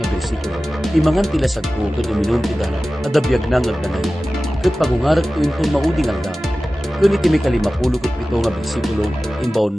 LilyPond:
<<
  \new Staff \with { instrumentName = "Synth stab" } { \time 4/4 \key d \minor \tempo 4 = 150 <d' f' a'>16 r2. r8. | <d' f' a'>16 r2. r8. | <d' f' a'>16 r2 r8 <d' f' a'>16 r8 <d' f' a'>16 r16 | <d' f' a'>16 r2. r8. |
<d' f' a'>16 r2. r8. | <d' f' a'>16 r2. r8. | }
  \new Staff \with { instrumentName = "String section" } { \time 4/4 \key d \minor << { f'1 | a'1~ | a'1 | f'1~ |
f'1 | e'1 | } \\ { <d a>1~ | <d a>1~ | <d a>1~ | <d a>1~ |
<d a>1~ | <d a>1 | } >> }
  \new Staff \with { instrumentName = "Wobble bass" } { \clef bass \time 4/4 \key d \minor d,4 r4 d,4 r4 | d,4 r4 d,4 r4 | d,4 r4 f,8 c,4 r8 | d,4 r4 d,4 r4 |
d,4 r4 d,4 r4 | d,4 r4 d,4 r4 | }
  \new Staff \with { instrumentName = "Wobble bass" } { \clef bass \time 4/4 \key d \minor r4 d,4 r4 d,8 r8 | r4 d,4 r4 d,8 r8 | r4 d,4 r4. a,,8 | r4 d,4 r4 d,8 r8 |
r4 d,4 r4 d,8 r8 | r4 d,4 r4 d,8 r8 | }
  \new DrumStaff \with { instrumentName = "Drums" } \drummode { \time 4/4 <hh bd>16 ss16 <bd ss>8 hh16 ss16 hh16 ss16 <hh sn>8 hh8 hh16 bd16 <hh bd>16 hh16 | <hh bd>4 hh8 hh8 <hh ss sn>8 <hh ss>8 hh8 hh16 hh16 | <hh bd>16 ss16 <bd ss>8 hh16 ss16 hh16 ss16 <hh sn>8 hh8 hh16 bd16 <hh bd>16 hh16 | <hh bd>4 hh8 hh8 <hh ss sn>8 <hh ss>8 hh8 hh16 hh16 |
<hh bd>16 ss16 <bd ss>8 hh16 ss16 hh16 ss16 <hh sn>8 hh8 hh16 bd16 <hh bd>16 hh16 | <hh bd>4 hh8 hh8 <hh ss sn>8 <hh ss>8 hh8 hh16 hh16 | }
>>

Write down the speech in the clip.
nga bersikulo, ti mangan ti lasag ko kan uminom ti darak, adabiyag na ngagdanayon. Kat pagungarag to inton mauding aldaw. Kun iti may kalimapulo kat pito nga bersikulo, imbaon